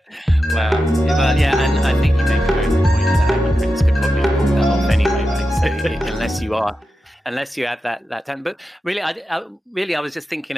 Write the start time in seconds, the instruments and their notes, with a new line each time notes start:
0.26 detuned saw bass D#2, string section D#3, synth texture C#5, kick
0.42 string section C#5, claves
0.49 string section A#3, claves, shaker
0.54 string section F#4 F5
0.72 cross-stick
0.87 synth keys A#3, shaker
0.93 synth keys D#4 F#4, shaker
0.98 synth keys C#5
1.08 digital synth lead F#5
1.16 detuned saw bass C#2
1.38 kick, shaker
1.52 digital synth lead G#5, cross-stick
1.60 digital synth lead A#5
1.75 digital synth lead A#5
1.83 shaker
2.05 kick
2.19 claves
2.27 claves, shaker
2.41 detuned saw bass D#1
2.49 cross-stick
2.63 synth keys A#3, shaker
2.69 detuned saw bass F#2, synth keys D#4 F#4, shaker
2.74 synth keys C#5
2.84 digital synth lead A#5, kick, claves
3.07 claves
3.15 detuned saw bass A#1, kick, shaker
3.29 cross-stick
3.51 kick
3.56 synth keys A#3 D#4 F#4, shaker
3.60 synth keys C#5
3.80 detuned saw bass C#2, string section C#3, kick
3.91 string section F4
3.95 claves
4.03 string section G#3, claves, shaker
4.24 cross-stick
4.39 synth keys G#3, shaker
4.46 synth keys C#4 F4, shaker
4.51 synth keys C#5
4.61 digital synth lead F5, string section G#5
4.69 detuned saw bass B1
4.91 kick, shaker
5.05 digital synth lead G#5, cross-stick
5.27 digital synth lead F5
5.34 digital synth lead F5, shaker
5.49 digital synth lead G#5
5.57 detuned saw bass D#2, string section D#3, kick
5.72 claves
5.79 claves, shaker
5.89 string section D#4
5.94 detuned saw bass D#1
6.01 string section F#4, digital synth lead F#5, cross-stick
6.16 synth keys F#3, shaker
6.22 detuned saw bass F#2, synth keys B3 D#4, shaker
6.27 synth keys B4
6.32 string section B4
6.38 string section F#5, kick, claves
6.60 claves
6.67 kick, shaker
6.82 cross-stick
7.04 kick
7.11 detuned saw bass G#2, shaker
7.26 shaker